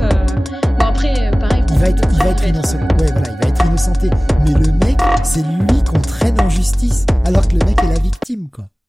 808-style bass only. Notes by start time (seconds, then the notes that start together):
0.11 F#1
0.80 F#1
1.76 F#1
2.90 F#1
3.60 F#1
4.55 F#1
5.17 E1
5.69 F#1
6.39 F#1
7.35 F#1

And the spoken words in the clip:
euh. Bon après, euh, pareil, pour Il va être, de il va être innocent. euh, Ouais, voilà, il va être innocenté. Mais le mec, c'est lui qu'on traîne en justice, alors que le mec est la victime, quoi.